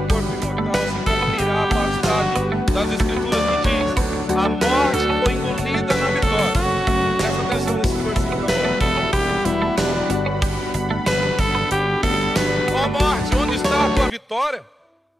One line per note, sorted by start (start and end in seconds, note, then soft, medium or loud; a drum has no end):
0.00 0.24 G1 loud
0.00 0.81 G3 medium
0.00 2.64 G3 medium
0.00 0.81 B3 medium
0.00 0.81 D4 medium
0.00 0.82 F#4 medium
0.00 12.96 F#5 medium
0.00 2.65 B5 medium
0.10 0.23 G3 medium
0.10 kick loud
0.10 closed hi-hat medium
0.42 0.65 G1 medium
0.42 muted clean electric guitar stroke soft
0.42 closed hi-hat medium
0.58 0.72 A3 medium
0.74 0.97 G1 loud
0.74 0.88 B3 medium
0.74 0.89 B4 loud
0.74 snare loud
0.74 closed hi-hat medium
0.74 tambourine medium
0.90 muted clean electric guitar stroke soft
1.06 1.30 G1 loud
1.06 1.40 A4 loud
1.06 kick medium
1.06 closed hi-hat medium
1.22 1.36 B3 medium
1.39 1.62 G1 loud
1.39 2.03 G4 medium
1.39 closed hi-hat medium
1.70 1.94 G1 medium
1.70 2.48 G3 medium
1.70 1.85 A3 medium
1.70 2.49 B3 medium
1.70 2.49 D4 medium
1.70 2.49 F#5 medium
1.70 kick medium
1.70 closed hi-hat medium
2.03 2.26 G1 medium
2.03 2.17 B3 medium
2.03 2.48 F#4 medium
2.03 2.17 G4 medium
2.03 2.17 B4 medium
2.03 muted clean electric guitar stroke soft
2.03 snare loud
2.03 closed hi-hat medium
2.03 tambourine medium
2.35 2.59 G1 medium
2.35 2.63 B3 medium
2.35 2.49 B3 medium
2.35 2.63 G4 medium
2.35 2.63 B4 loud
2.35 closed hi-hat medium
2.52 2.65 A3 medium
2.67 2.91 D2 loud
2.67 3.71 F#3 medium
2.67 3.71 A3 medium
2.67 3.72 D4 medium
2.67 5.23 D4 medium
2.67 3.72 F#4 loud
2.67 7.80 A4 medium
2.67 kick loud
2.67 closed hi-hat medium
2.84 muted clean electric guitar stroke soft
3.00 3.23 D2 loud
3.00 3.14 A3 medium
3.00 kick loud
3.00 closed hi-hat medium
3.17 3.30 B3 medium
3.32 3.56 D2 loud
3.32 3.63 D5 loud
3.32 snare loud
3.32 closed hi-hat medium
3.32 tambourine medium
3.48 3.62 A3 medium
3.64 3.88 D2 loud
3.64 3.95 C#5 medium
3.64 muted clean electric guitar stroke soft
3.64 kick medium
3.64 closed hi-hat medium
3.81 3.94 C#4 medium
3.97 4.20 D2 loud
3.97 4.10 B3 medium
3.97 kick medium
3.97 closed hi-hat medium
4.13 muted clean electric guitar stroke soft
4.28 4.52 D2 medium
4.28 5.07 F#3 medium
4.28 5.07 A3 medium
4.28 5.07 D4 medium
4.28 5.07 F#4 medium
4.28 closed hi-hat medium
4.45 4.59 A3 medium
4.61 4.84 D2 medium
4.61 4.75 B3 medium
4.61 4.75 D4 medium
4.61 4.75 F#4 medium
4.61 4.75 A4 medium
4.61 4.96 B4 loud
4.61 snare loud
4.61 closed hi-hat medium
4.61 tambourine medium
4.93 5.17 D2 medium
4.93 5.21 D4 medium
4.93 5.21 F#4 medium
4.93 5.21 A4 loud
4.93 5.26 A4 medium
4.93 muted clean electric guitar stroke soft
4.93 closed hi-hat medium
5.10 5.23 C#4 medium
5.25 5.49 F#1 loud
5.25 6.29 F#3 medium
5.25 5.39 F#3 medium
5.25 6.30 A3 medium
5.25 6.30 C#4 medium
5.25 6.30 F#4 medium
5.25 7.81 C#5 medium
5.25 7.81 C#6 medium
5.25 kick loud
5.25 closed hi-hat medium
5.58 5.81 F#1 loud
5.58 muted clean electric guitar stroke soft
5.58 closed hi-hat medium
5.74 5.88 A3 medium
5.90 6.14 F#1 loud
5.90 6.04 C#4 medium
5.90 6.24 B4 loud
5.90 snare loud
5.90 closed hi-hat medium
5.90 tambourine medium
6.07 muted clean electric guitar stroke soft
6.22 6.46 F#1 loud
6.22 6.55 A4 medium
6.22 kick medium
6.22 closed hi-hat medium
6.39 6.52 C#4 medium
6.39 closed hi-hat medium
6.55 6.78 F#1 loud
6.55 7.48 F#4 medium
6.55 kick medium
6.55 closed hi-hat medium
6.87 7.10 F#1 medium
6.87 7.65 F#3 medium
6.87 7.65 A3 medium
6.87 7.01 A3 medium
6.87 7.65 C#4 medium
6.87 7.65 F#4 medium
6.87 kick medium
6.87 closed hi-hat medium
7.19 7.43 F#1 loud
7.19 7.33 C#4 medium
7.19 7.33 F#4 medium
7.19 7.33 A4 medium
7.19 muted clean electric guitar stroke soft
7.19 snare loud
7.19 closed hi-hat medium
7.19 tambourine medium
7.51 7.75 F#1 loud
7.51 7.65 B3 medium
7.51 7.79 C#4 loud
7.51 7.79 F#4 medium
7.51 7.79 A4 loud
7.51 open hi-hat medium
7.68 7.81 A3 medium
7.68 closed hi-hat medium
7.83 8.07 E1 loud
7.83 8.87 G3 medium
7.83 12.96 G3 medium
7.83 8.87 B3 medium
7.83 8.88 E4 medium
7.83 8.88 F#4 loud
7.83 10.07 E5 medium
7.83 12.96 B5 medium
7.83 kick loud
7.83 closed hi-hat loud
8.00 muted clean electric guitar stroke soft
8.16 8.39 E1 medium
8.16 8.30 A3 medium
8.16 kick loud
8.16 closed hi-hat medium
8.32 8.46 B3 medium
8.48 8.72 E1 loud
8.48 8.79 B4 loud
8.48 snare loud
8.48 closed hi-hat medium
8.48 tambourine medium
8.65 8.78 A3 medium
8.80 9.04 E1 medium
8.80 9.11 A4 loud
8.80 muted clean electric guitar stroke soft
8.80 kick medium
8.80 closed hi-hat medium
8.97 9.11 C#4 medium
9.13 9.36 E1 loud
9.13 9.27 B3 medium
9.13 9.47 G4 medium
9.13 kick medium
9.13 closed hi-hat medium
9.29 muted clean electric guitar stroke soft
9.45 9.68 E1 loud
9.45 10.08 G3 medium
9.45 10.08 B3 medium
9.45 9.77 E4 medium
9.45 10.10 E4 medium
9.45 10.09 F#4 medium
9.45 closed hi-hat medium
9.62 9.75 A3 medium
9.77 10.00 E1 loud
9.77 9.91 B3 medium
9.77 10.23 D4 medium
9.77 9.91 E4 medium
9.77 9.91 G4 medium
9.77 snare loud
9.77 closed hi-hat medium
9.77 tambourine loud
10.09 10.56 G1 loud
10.09 11.13 G3 medium
10.09 11.13 B3 medium
10.09 10.37 B3 medium
10.09 10.37 D4 loud
10.09 14.10 D4 medium
10.09 11.14 D4 medium
10.09 10.37 F#4 loud
10.09 11.14 F#4 medium
10.09 muted clean electric guitar stroke soft
10.09 closed hi-hat medium
10.26 10.40 C#4 medium
10.42 10.56 G3 medium
10.42 kick loud
10.42 closed hi-hat loud
10.74 10.97 G1 medium
10.74 muted clean electric guitar stroke soft
10.74 closed hi-hat medium
10.91 11.04 A3 medium
11.06 11.30 G1 medium
11.06 11.20 B3 medium
11.06 11.41 B4 loud
11.06 snare loud
11.06 closed hi-hat medium
11.06 tambourine medium
11.23 muted clean electric guitar stroke soft
11.39 11.62 G1 loud
11.39 11.71 A4 medium
11.39 kick medium
11.39 closed hi-hat medium
11.55 11.68 B3 medium
11.71 11.94 G1 loud
11.71 12.02 G4 medium
11.71 closed hi-hat medium
12.03 12.26 G1 loud
12.03 12.81 G3 medium
12.03 12.17 A3 medium
12.03 12.81 B3 medium
12.03 12.81 D4 medium
12.03 12.10 F#4 medium
12.03 12.38 A4 loud
12.03 kick medium
12.03 closed hi-hat medium
12.10 12.85 G4 medium
12.35 12.59 G1 loud
12.35 12.49 B3 medium
12.35 12.49 D4 medium
12.35 12.49 F#4 medium
12.35 12.84 B4 medium
12.35 muted clean electric guitar stroke soft
12.35 snare loud
12.35 closed hi-hat medium
12.35 tambourine medium
12.67 12.91 G1 loud
12.67 12.95 B3 medium
12.67 12.81 B3 medium
12.67 12.95 D4 medium
12.67 12.95 F#4 loud
12.67 closed hi-hat medium
12.84 12.97 A3 medium
12.99 13.23 D2 loud
12.99 14.03 F#3 medium
12.99 14.04 A3 medium
12.99 14.04 D4 medium
12.99 14.04 F#4 loud
12.99 14.10 A4 medium
12.99 14.10 F#5 medium
12.99 14.10 A5 medium
12.99 kick loud
12.99 closed hi-hat loud
13.16 muted clean electric guitar stroke soft
13.32 13.55 D2 loud
13.32 13.46 A3 medium
13.32 kick medium
13.32 closed hi-hat medium
13.49 13.62 B3 medium
13.64 13.88 D2 loud
13.64 13.99 C#5 loud
13.64 snare loud
13.64 closed hi-hat medium
13.64 tambourine medium
13.80 13.94 A3 medium
13.96 14.10 D2 loud
13.96 14.10 B4 loud
13.96 muted clean electric guitar stroke soft
13.96 kick medium
13.96 closed hi-hat medium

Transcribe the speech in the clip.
corpo imortal, se cumprirá a passagem das Escrituras que diz: A morte foi engolida na vitória. Presta atenção nesses versículos agora. Ó oh morte, onde está a tua vitória?